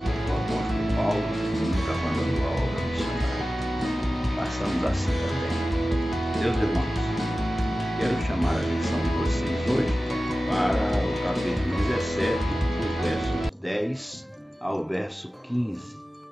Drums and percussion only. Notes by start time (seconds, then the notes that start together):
0.06 kick, ride
0.27 kick, ride
0.48 snare, ride
0.69 kick, ride
0.89 kick, ride
1.11 ride
1.33 snare
1.43 snare
1.53 snare
1.63 snare
1.73 kick, crash
1.94 ride
2.14 snare, ride
2.36 kick, ride
2.57 kick, ride
2.78 ride
2.98 snare, ride
3.20 kick, crash
3.61 ride
3.81 snare, ride
4.03 kick, ride
4.24 kick, ride
4.45 ride
4.65 snare, ride
4.86 kick, ride
5.08 kick, crash
5.29 ride
5.50 snare, ride
5.71 kick, ride
5.92 kick, ride
6.12 ride
6.34 snare, ride
6.54 kick, ride
6.75 kick, ride
6.95 kick, ride
7.17 snare, ride
7.38 kick, ride
7.58 kick, ride
7.80 ride
8.01 snare, ride
8.20 kick, ride
8.42 kick, crash
8.62 ride
8.83 snare, ride
9.05 kick, ride
9.25 kick, ride
9.46 ride
9.67 snare, ride
9.88 kick, ride
10.10 ride
10.31 ride
10.52 snare, ride
10.72 kick, ride
10.93 kick, ride
11.16 ride
11.35 snare, ride
11.57 kick, ride
11.78 kick, crash
12.00 ride
12.20 snare, ride
12.40 kick, ride
12.61 kick, ride
12.82 ride
13.02 snare, ride
13.23 kick, ride
13.44 kick, ride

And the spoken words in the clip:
o apóstolo Paulo e nunca abandonou a obra missionária. Façamos assim também. Meus irmãos, que quero chamar a atenção de vocês hoje para o capítulo 17, dos versos 10 ao verso 15.